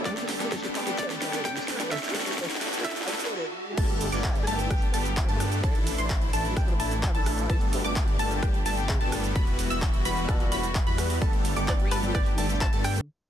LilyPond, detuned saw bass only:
\new Staff \with { instrumentName = "Detuned saw bass" } { \clef bass \time 4/4 \key g \major \tempo 4 = 129 g,,8. g,,16 g,,8. g,,16 g,,8. g,,16 g,8. g,16 | e,,8 e,,8 e,,8 e,,8 e,,8 e,,8 r4 | g,,8. g,,8. g,,8 g,,8 g,,8. g,8. | a,,8. a,,8. a,,8 a,,8 a,,8. a,,8. |
g,,8. g,,8. g,,8 g,,8 g,,8. g,,8. | e,,8. e,,8. e,,8 e,,8 e,,8. e,8. | g,,8. g,,8. g,,8 g,,8 g,,8. g,8. | }